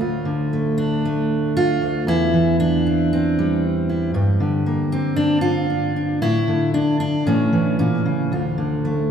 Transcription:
0.00 D2 F4
0.25 D3
0.53 A3
0.78 D4
1.05 A3
1.57 F4
1.82 D2
2.07 E2 E4
2.33 E3
2.60 D4
2.87 C4
3.13 C4
3.39 G3
3.89 E4
4.14 G2 G4
4.40 D3
4.66 A#3
4.92 C4
5.16 D4
5.41 F4
5.70 D4
5.96 D4
6.22 A2 E4
6.48 D3
6.74 D4
7.00 D4
7.26 A2 E3 A3 C#4
7.53 E3
7.79 A#2 C#4
8.06 C#3
8.32 D2 F4
8.58 D3
8.85 A3

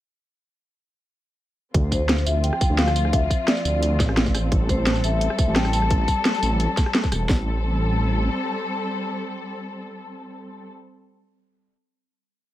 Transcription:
1.74 D2 F3 C4 F4, kick, closed hi-hat
1.91 C5, kick, closed hi-hat, tambourine
2.09 snare, closed hi-hat
2.18 tambourine
2.26 D2 E5, closed hi-hat, tambourine
2.43 G5, closed hi-hat
2.53 cross-stick
2.61 kick, closed hi-hat, tambourine
2.70 D2
2.78 F5, snare, closed hi-hat
2.88 cross-stick, tambourine
2.96 closed hi-hat, tambourine
3.05 cross-stick
3.13 E5, kick, closed hi-hat
3.30 kick, closed hi-hat, tambourine
3.48 D5, snare, closed hi-hat
3.57 tambourine
3.65 D2, closed hi-hat, tambourine
3.83 closed hi-hat
4.00 A1, kick, snare, closed hi-hat, tambourine
4.09 cross-stick
4.17 snare, closed hi-hat
4.26 kick, tambourine
4.35 cross-stick, closed hi-hat, tambourine
4.51 A1 G3 A4, kick, closed hi-hat
4.69 C5, kick, closed hi-hat, tambourine
4.87 snare, closed hi-hat
4.96 tambourine
5.04 A1 E5, closed hi-hat, tambourine
5.21 closed hi-hat
5.30 cross-stick
5.39 kick, closed hi-hat, tambourine
5.47 A1
5.52 A5
5.56 G5, snare, closed hi-hat
5.65 cross-stick, tambourine
5.73 A5, closed hi-hat, tambourine
5.82 cross-stick
5.91 kick, closed hi-hat
6.08 kick, closed hi-hat, tambourine
6.25 snare, closed hi-hat
6.34 tambourine
6.43 A1, closed hi-hat, tambourine
6.60 closed hi-hat
6.77 kick, snare, closed hi-hat, tambourine
6.86 cross-stick
6.95 snare, closed hi-hat
7.04 kick, tambourine
7.12 E1, cross-stick, closed hi-hat, tambourine
7.29 A1 G3 C4 A4, kick, snare

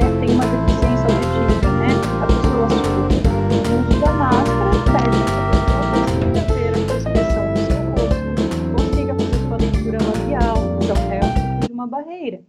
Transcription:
0.01 F1 F3 A3 C4 E4 F4 A4, kick, ride, tambourine
0.27 snare, ride, tambourine
0.41 A1 E4 A4 C5, clap, ride, tambourine
0.68 kick, snare, ride, tambourine
0.82 C2 A4 C5 E5, kick, ride, tambourine
1.08 G#3 C4 F4 G4 A4 C5 F5, snare, ride, tambourine
1.12 A3
1.22 E1, clap, ride, tambourine
1.48 E5, kick, snare, ride, tambourine
1.62 F1 G3 A#3 C#4 D4 F4 G4 A4 A#4 D5, kick, ride, tambourine
1.67 D4 A#4
1.88 snare, ride, tambourine
2.03 A1 G4 C5, clap, ride, tambourine
2.29 A#1, kick, snare, ride, tambourine
2.43 D2 D3 F3 A#3 C4 D4 F#4 A4 A#4, kick, ride, tambourine
2.48 D3
2.70 C4 D4 A4 A#4 F#5, snare, ride, tambourine
2.84 F#1, clap, ride, tambourine
3.10 kick, snare, ride, tambourine
3.24 G1 G2 G3 A#3 D4 F4 G4 A4 A#4, kick, ride, tambourine
3.30 A#4
3.50 snare, ride, tambourine
3.64 E1 A#4, clap, ride, tambourine
3.90 C5, kick, snare, ride, tambourine
4.05 F1 F4 A#4 D5, kick, ride, tambourine
4.31 A#3 D4 F4 G4 A#4 D5, snare, ride, tambourine
4.46 B1 F4 A#4 D5, clap, ride, tambourine
4.72 kick, snare, ride, tambourine
4.86 C2 C3 G3 A#3 C4 D4 E4 G4 A#4 E5, kick, ride, tambourine
4.92 E4
5.12 snare, clap, ride, tambourine
5.27 G1, clap, ride, tambourine
5.52 kick, snare, ride, tambourine
5.67 A#1, kick, snare, tambourine
5.81 snare
5.92 A#3 C4 E4 G4 A#4 A#5, snare, tambourine
6.07 E1 G5, clap, mid tom, tambourine
6.21 floor tom
6.34 E5, snare, tambourine
6.48 F1 F3 C4 E4 A4, kick, crash, tambourine
6.74 snare, clap, closed hi-hat, tambourine
6.88 A1 C5, clap, closed hi-hat, tambourine
7.06 D#5
7.15 G3 A3 E4 E5, kick, snare, closed hi-hat, tambourine
7.29 G1, kick, closed hi-hat, tambourine
7.55 snare, closed hi-hat, tambourine
7.70 C2, kick, clap, closed hi-hat, tambourine
7.96 C#2 D5, kick, snare, closed hi-hat, tambourine
8.11 D2 F#3 C4 D4 A4 C5, kick, closed hi-hat, tambourine
8.37 F#3 C4 E4, snare, clap, closed hi-hat, tambourine
8.51 E2, clap, closed hi-hat, tambourine
8.78 A4, kick, snare, closed hi-hat, tambourine
8.92 F#2, kick, closed hi-hat, tambourine
9.19 snare, closed hi-hat, tambourine
9.32 C2, kick, clap, closed hi-hat, tambourine
9.59 C#2, kick, snare, closed hi-hat, tambourine
9.73 D2 G3 D4 F4 G4, kick, closed hi-hat, tambourine
10.00 A3 A#3 F4, snare, clap, closed hi-hat, tambourine
10.15 A#1, clap, closed hi-hat, tambourine
10.40 kick, snare, closed hi-hat, tambourine
10.55 F2 D5, kick, closed hi-hat, tambourine
10.81 snare, closed hi-hat, tambourine
10.95 A#1 F5, kick, clap, closed hi-hat, tambourine
11.21 B1 G5, kick, snare, closed hi-hat, tambourine
11.35 C2 G3 C4 E4 A#4, kick, closed hi-hat, tambourine
11.62 E3 A#3 D4, snare, clap, closed hi-hat, tambourine

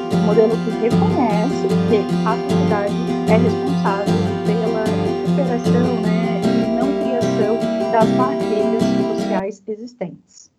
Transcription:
Already playing: F3 B3 F4 G4
0.11 G2 D3 F3 B3 F4 G4
0.31 F3 B3 F4 G4
0.50 F3 B3 F4 G4
0.70 F3 B3 F4 G4
0.90 G2 D3 F3 B3 F4 G4
1.10 F3 B3 F4 G4
1.30 F3 B3 F4 G4
1.50 F3 B3 F4 G4
1.69 G2 D3 F3 B3 F4 G4
1.88 F3 B3 F4 G4
2.09 F3 B3 F4 G4
2.28 F3 B3 F4 G4
2.49 G2 D3 F3 B3 F4 G4
2.67 F3 B3 F4 G4
2.87 F3 B3 F4 G4
3.07 F3 B3 F4 G4
3.27 G2 D3 F3 B3 F4 G4
3.47 F3 B3 F4 G4
3.67 F3 B3 F4 G4
3.86 F3 B3 F4 G4
4.06 G2 D3 F3 B3 F4 G4
4.26 F3 B3 F4 G4
4.45 F3 B3 F4 G4
4.65 F3 B3 F4 G4
4.86 G2 D3 F3 B3 F4 G4
5.05 F3 B3 F4 G4
5.25 F3 B3 F4 G4
5.44 F3 B3 F4 G4
5.64 G2 D3 F3 B3 F4 G4
5.83 F3 B3 F4 G4
6.03 F3 B3 F4 G4
6.23 F3 B3 F4 G4
6.42 C3 G3 A#3 E4 G4
6.62 A#3 E4 G4
6.81 G3 A#3 E4 G4
7.01 A#3 E4 G4
7.21 C3 G3 A#3 E4 G4
7.41 A#3 E4 G4
7.60 G3 A#3 E4 G4
7.80 A#3 E4 G4
8.00 C3 G3 A#3 E4 G4
8.20 A#3 E4 G4
8.40 G3 A#3 E4 G4
8.59 A#3 E4 G4
8.79 C3 G3 A#3 E4 G4
8.99 A#3 E4 G4
9.18 G3 A#3 E4 G4

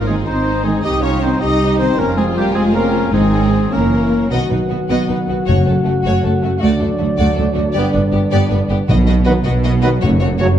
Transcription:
Already playing: G#1 D#4 F4
0.07 D#3 G#3 C4 G#4 G#5
0.26 G#1 C4 D#4 C5 C6
0.46 D#4
0.63 D#3 G#3 C4 G#4 G#5
0.83 C2 C4 D#4 G4 D#5 D#6
1.02 C4 C#4 D#4 F4 C#5 C#6
1.21 D#3 C4 D#4 C5 C6
1.39 C2 D#4 G4 D#5 D#6
1.59 C4 D#4
1.77 D#3 C4 D#4 C5 C6
1.97 F1 F3 A#3 C4 C#4 F4 A#4 A#5
2.16 G#3 C4 F4 G#4 G#5
2.34 G3 A#3 G4 G5
2.53 F1 F3 G#3 C4 G#4 G#5
2.72 A#3 C4 C#4 F4 A#4 A#5
3.11 G#1 G#2 D#3 G#3 C4 D#4 G#4 G#5
3.31 C4 C#4 D#4
3.52 C4
3.71 F#1 E3 A#3 C#4 E4 A#4 A#5
3.91 C#4 E4
4.29 B1 B2 D#3 F#3 B3 F#4 D#5 F#5
4.50 B1 B2 B3 D#4 B4
4.69 B1 B2 B3 F#4
4.88 B1 B2 B3 F#4 D#5
5.08 B1 B2 B3 D#4 B4
5.28 B1 B2 B3 F#4
5.46 F#1 F#2 C#3 A3 F#4 C#5
5.64 F#1 F#2 A3 C#4 A4
5.84 F#1 F#2 A3 F#4
6.02 F#1 F#2 A3 F#4 C#5
6.23 F#1 F#2 A3 C#4 A4
6.41 F#1 F#2 A3 F#4
6.58 D2 A3 F#4 D5
6.63 D3 F#3 F#4
6.79 D2 A3 D4 A4
6.98 D2 A3 F#4
7.16 D2 A3 F#4 D5
7.35 D2 A3 D4 A4
7.54 D2 A3 F#4
7.72 G1 G3 B3 G4 D5
7.76 G2 B3 D4
7.92 G1 G2 B3 D4 B4
8.11 G1 G2 B3 G4
8.31 G1 G2 B3 G4 D5
8.49 G1 G2 B3 D4 B4
8.69 G1 G2 B3 G4
8.88 B1 B2 B3 F#4 D#5
9.07 B3 F#4 D#5
9.25 D#3 F#3 B3 F#4 B4 D#5
9.44 B1 B2 B3 F#4 D#5
9.64 B3 F#4 D#5
9.81 D#3 F#3 B3 F#4 B4 D#5
10.01 F#1 F#2 A3 F#4 C#5
10.19 A3 F#4 C#5
10.39 C#3 F#3 A3 F#4 C#5

